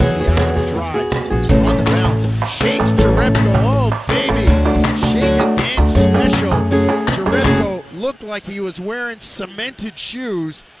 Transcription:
0.00 0.23 E2 loud
0.00 0.18 E3 medium
0.00 0.18 F#3 medium
0.00 0.18 B3 medium
0.00 0.18 F#4 medium
0.00 0.18 G#4 medium
0.00 cajon bass loud
0.20 0.37 B3 soft
0.20 0.37 F#4 medium
0.20 0.37 G#4 medium
0.27 0.90 E2 loud
0.37 0.55 F#3 soft
0.37 0.56 B3 medium
0.37 0.55 F#4 medium
0.37 0.54 G#4 medium
0.37 cajon slap loud
0.56 0.74 B3 soft
0.56 0.74 F#4 soft
0.56 0.74 G#4 medium
0.56 cajon bass medium
0.56 cajon slap soft
0.75 muted nylon-string guitar stroke medium
0.94 1.31 B3 soft
0.94 1.31 F#4 medium
0.94 1.29 G#4 medium
1.12 cajon slap loud
1.30 1.46 A#1 medium
1.30 1.49 B3 soft
1.30 1.49 F#4 medium
1.30 1.48 G#4 medium
1.49 1.73 A1 loud
1.49 1.67 C#3 medium
1.49 1.67 E3 medium
1.49 1.67 A3 medium
1.49 1.67 C#4 medium
1.49 1.67 A4 loud
1.49 cajon bass loud
1.68 1.87 A3 soft
1.68 1.86 C#4 medium
1.68 1.86 A4 medium
1.78 2.39 A1 medium
1.86 2.23 A3 soft
1.86 2.23 C#4 medium
1.86 2.23 A4 medium
1.86 cajon slap loud
1.86 clap loud
2.05 cajon bass medium
2.24 muted nylon-string guitar stroke medium
2.61 2.79 E3 medium
2.61 2.79 A3 medium
2.61 2.78 C#4 medium
2.61 2.77 A4 medium
2.61 cajon slap loud
2.61 clap medium
2.78 2.95 A1 medium
2.78 2.97 A3 soft
2.78 2.97 C#4 medium
2.78 2.97 A4 medium
2.97 3.21 A1 loud
2.97 3.15 C#3 medium
2.97 3.16 E3 medium
2.97 3.16 A3 medium
2.97 3.16 C#4 medium
2.97 3.15 A4 medium
2.97 cajon bass loud
2.97 cajon slap soft
3.16 3.35 A3 medium
3.16 3.35 C#4 medium
3.16 3.34 A4 medium
3.26 3.88 A1 loud
3.35 3.72 A3 soft
3.35 3.72 C#4 medium
3.35 3.72 A4 medium
3.35 cajon slap loud
3.35 clap medium
3.54 cajon bass medium
3.73 muted nylon-string guitar stroke medium
4.09 4.27 E3 medium
4.09 4.27 A3 medium
4.09 4.28 C#4 medium
4.09 4.28 A4 medium
4.09 cajon slap loud
4.09 clap medium
4.28 4.44 A1 medium
4.28 4.47 A3 medium
4.28 4.47 C#4 medium
4.28 4.46 A4 medium
4.28 cajon slap soft
4.47 4.70 D2 loud
4.47 4.65 D3 medium
4.47 4.65 F#3 medium
4.47 4.65 A3 medium
4.47 4.65 D4 medium
4.47 4.64 F#4 medium
4.47 cajon bass loud
4.47 cajon slap soft
4.66 4.84 A3 soft
4.66 4.84 D4 medium
4.66 4.83 F#4 medium
4.75 5.37 D2 loud
4.84 muted nylon-string guitar stroke medium
4.84 cajon slap loud
4.84 clap medium
5.02 5.21 A3 soft
5.02 5.21 D4 medium
5.02 5.20 F#4 medium
5.02 cajon bass medium
5.21 5.39 D3 medium
5.21 5.39 F#3 medium
5.21 5.39 A3 medium
5.21 5.40 D4 medium
5.21 5.40 F#4 loud
5.41 5.58 A3 medium
5.41 5.58 D4 medium
5.41 5.58 F#4 medium
5.58 muted nylon-string guitar stroke medium
5.58 cajon slap loud
5.58 clap medium
5.78 5.93 D2 medium
5.78 5.96 A3 medium
5.78 5.95 D4 medium
5.78 5.95 F#4 medium
5.78 clap medium
5.95 6.19 F#2 loud
5.95 6.13 C#3 medium
5.95 6.14 F#3 medium
5.95 6.14 A3 medium
5.95 6.14 C#4 medium
5.95 6.14 G#4 medium
5.95 cajon bass loud
5.95 cajon slap soft
6.16 6.33 A3 soft
6.16 6.33 C#4 medium
6.16 6.33 G#4 medium
6.23 6.85 F#2 loud
6.33 muted nylon-string guitar stroke medium
6.33 cajon slap loud
6.33 clap loud
6.52 6.70 A3 soft
6.52 6.70 C#4 medium
6.52 6.70 G#4 medium
6.52 cajon bass medium
6.71 6.88 C#3 medium
6.71 6.88 F#3 medium
6.71 6.88 A3 medium
6.71 6.89 C#4 medium
6.71 6.89 G#4 loud
6.90 7.08 A3 medium
6.90 7.08 C#4 medium
6.90 7.07 G#4 medium
7.08 muted nylon-string guitar stroke medium
7.08 cajon slap loud
7.08 clap medium
7.26 7.41 F#2 medium
7.26 7.31 A3 soft
7.26 7.31 C#4 medium
7.26 7.32 G#4 medium
7.32 7.35 C#3 medium
7.32 7.35 F#3 medium
7.32 7.35 A3 soft
7.32 7.36 C#4 medium
7.32 7.36 G#4 medium
7.36 7.40 C#3 medium
7.36 7.40 F#3 medium
7.36 7.40 A3 medium
7.36 7.40 C#4 medium
7.36 7.41 G#4 medium
7.41 7.62 F#1 medium
7.41 7.44 C#3 medium
7.41 7.45 F#3 medium
7.41 7.44 A3 medium
7.41 7.45 C#4 medium
7.41 7.45 G#4 medium
7.41 cajon bass loud
7.41 clap loud
7.45 7.60 F#2 medium
7.45 7.60 C#3 medium
7.45 7.60 F#3 medium
7.45 7.60 A3 medium
7.45 7.60 C#4 medium
7.45 7.60 G#4 medium

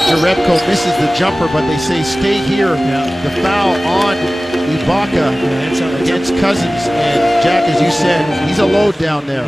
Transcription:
0.00 1.30 A#1 soft
0.00 0.06 D4 soft
0.00 0.06 F4 soft
0.00 0.07 A#4 soft
0.00 0.38 G5 medium
0.06 0.34 D4 soft
0.06 0.34 F4 soft
0.06 0.34 A#4 soft
0.36 0.64 D4 soft
0.36 0.65 F4 soft
0.36 0.65 A#4 soft
0.36 1.30 F5 medium
0.67 0.94 D4 soft
0.67 0.95 F4 soft
0.67 0.95 A#4 soft
0.97 1.24 D4 soft
0.97 1.25 F4 soft
0.97 1.25 A#4 soft
1.28 1.57 D#2 soft
1.28 1.96 A5 medium
1.58 1.84 C4 soft
1.58 1.84 G4 soft
1.87 2.14 C4 soft
1.87 2.14 G4 soft
1.94 2.63 G5 medium
2.17 2.43 C4 soft
2.17 2.43 G4 soft
2.46 2.73 C4 soft
2.46 2.74 G4 soft
2.61 3.07 F5 medium
2.77 3.03 C4 soft
2.77 3.04 G4 soft
3.05 3.35 F2 soft
3.05 5.70 D#5 medium
3.36 3.62 C4 soft
3.36 3.62 F4 soft
3.36 3.62 A4 soft
3.65 3.91 C4 soft
3.65 3.91 F4 soft
3.65 3.91 A4 soft
3.93 4.20 C4 soft
3.93 4.20 F4 soft
3.93 4.20 A4 soft
4.22 4.49 C4 soft
4.22 4.49 F4 soft
4.22 4.50 A4 soft
4.52 4.79 C4 soft
4.52 4.79 F4 soft
4.52 4.80 A4 soft
4.82 5.11 C2 soft
5.11 5.38 C4 soft
5.11 5.38 F4 soft
5.11 5.39 A4 soft
5.41 5.67 C4 soft
5.41 5.67 F4 soft
5.41 5.68 A4 soft
5.70 5.96 C4 soft
5.70 5.96 F4 soft
5.70 5.96 A4 soft
5.99 6.25 C4 soft
5.99 6.25 F4 soft
5.99 6.25 A4 soft
6.26 6.53 C4 soft
6.26 6.54 F4 soft
6.26 6.54 A4 soft
6.56 6.85 A#1 soft
6.56 7.90 F5 medium
6.85 7.12 D4 soft
6.85 7.12 F4 soft
6.85 7.12 A#4 soft
7.14 7.41 D4 soft
7.14 7.41 F4 soft
7.14 7.42 A#4 soft
7.44 7.71 D4 soft
7.44 7.71 F4 soft
7.44 7.71 A#4 soft
7.74 8.00 D4 soft
7.74 8.00 F4 soft
7.74 8.00 A#4 soft
7.89 8.32 A5 medium
8.03 8.29 D4 soft
8.03 8.29 F4 soft
8.03 8.29 A#4 soft
8.31 8.60 F2 soft
8.31 8.89 G5 medium
8.61 8.86 D4 soft
8.61 8.87 F4 soft
8.61 8.87 A#4 soft

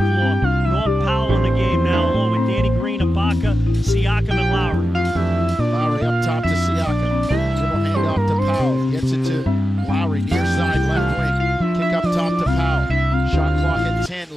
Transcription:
0.00 0.37 G2 medium
0.00 0.17 E4 medium
0.00 0.45 G5 loud
0.22 0.38 C4 medium
0.42 0.80 C2 medium
0.42 0.60 D4 medium
0.42 0.66 F5 loud
0.64 0.81 E4 medium
0.64 0.87 E5 medium
0.85 1.23 C2 medium
0.85 1.18 G4 medium
0.85 1.08 D5 medium
1.07 3.87 C5 medium
1.29 1.66 A1 medium
1.29 1.89 E3 medium
1.29 1.89 A3 medium
1.29 1.89 D4 medium
1.29 1.62 D4 medium
1.29 1.89 G4 medium
1.72 2.09 E2 loud
1.72 1.88 E4 medium
1.93 2.08 E3 medium
1.93 2.08 A3 medium
1.93 2.08 D4 medium
1.93 2.26 D4 medium
1.93 2.08 E4 medium
2.14 2.52 A2 medium
2.37 2.53 C4 medium
2.57 2.76 A1 medium
2.57 2.74 A#3 medium
2.80 2.96 C4 medium
3.00 3.37 E2 medium
3.00 3.17 E4 medium
3.23 3.39 C4 medium
3.43 3.80 A1 medium
3.43 3.61 D4 medium
3.67 3.82 E4 medium
3.86 4.24 A1 medium
3.86 4.20 G4 medium
4.29 4.66 A#1 medium
4.29 4.47 E4 medium
4.29 4.70 G5 loud
4.51 5.11 E3 medium
4.51 5.11 A3 soft
4.51 5.12 D4 soft
4.51 4.68 D4 medium
4.51 5.12 G4 medium
4.72 5.10 F2 medium
4.72 4.90 E4 medium
4.95 5.27 F4 medium
4.95 5.17 F5 medium
5.15 5.52 F2 medium
5.15 5.46 E3 medium
5.15 5.46 A3 medium
5.15 5.46 D4 medium
5.15 5.46 G4 medium
5.15 5.60 E5 medium
5.38 5.54 E4 medium
5.59 5.96 A#2 medium
5.59 5.75 D4 medium
5.59 6.02 D5 medium
5.81 6.13 D4 medium
6.01 6.39 A#2 medium
6.01 6.43 F5 loud
6.25 6.41 F4 medium
6.43 6.82 F2 medium
6.43 6.78 D4 medium
6.43 6.87 E5 medium
6.85 7.25 A#1 medium
6.85 7.05 D4 medium
6.85 7.28 D5 medium
7.11 7.27 C4 medium
7.29 7.68 C2 loud
7.29 7.46 E3 medium
7.29 7.46 A3 medium
7.29 7.46 D4 medium
7.29 7.48 E4 medium
7.29 7.46 G4 medium
7.29 7.96 E5 loud
7.54 7.70 D4 medium
7.73 8.11 G2 medium
7.73 7.91 E4 medium
7.94 8.11 E3 medium
7.94 8.11 A3 medium
7.94 8.11 D4 medium
7.94 8.29 E4 medium
7.94 8.11 G4 medium
7.94 8.18 C5 medium
8.16 8.54 G2 medium
8.16 8.39 A#4 medium
8.38 8.55 D4 medium
8.38 8.81 C5 medium
8.59 8.97 C3 medium
8.59 8.77 C4 medium
8.82 9.14 C4 medium
9.03 9.40 C3 medium
9.25 9.41 E4 medium
9.25 9.45 C5 medium
9.46 9.83 G2 medium
9.46 9.79 C4 medium
9.46 9.76 E5 medium
9.78 9.88 F5 medium
9.88 10.25 G2 medium
9.88 10.06 C4 medium
9.88 10.29 G5 medium
10.11 10.27 A#3 medium
10.31 10.69 F2 medium
10.31 10.92 E3 medium
10.31 10.92 A3 medium
10.31 10.92 D4 medium
10.31 10.49 E4 medium
10.31 10.92 G4 medium
10.31 10.98 G5 loud
10.54 10.70 D4 medium
10.74 11.12 C2 loud
10.74 10.91 E4 medium
10.95 11.11 E3 medium
10.95 11.11 A3 medium
10.95 11.11 D4 medium
10.95 11.29 F4 medium
10.95 11.12 G4 medium
10.95 11.39 F5 loud
11.17 11.55 C2 medium
11.40 11.56 E4 medium
11.40 11.62 F5 loud
11.60 11.97 F3 medium
11.60 11.77 D4 medium
11.60 11.81 E5 medium
11.82 12.15 D4 medium
11.82 12.06 E5 medium
12.04 12.41 F3 medium
12.04 12.47 D5 medium
12.27 12.42 E4 medium
12.46 12.83 C2 medium
12.46 12.80 C4 medium
12.46 12.89 F5 loud
12.89 13.27 C2 medium
12.89 13.07 D4 medium
12.89 13.14 E5 loud
13.12 13.28 C4 medium
13.12 14.06 F5 loud
13.33 13.70 D2 medium
13.33 13.93 D3 medium
13.33 13.93 G3 medium
13.33 13.93 C4 medium
13.33 13.50 E4 medium
13.33 13.93 F4 medium
13.55 13.71 D4 medium
13.75 14.06 A1 medium
13.75 13.93 E4 medium
13.99 14.06 F4 medium

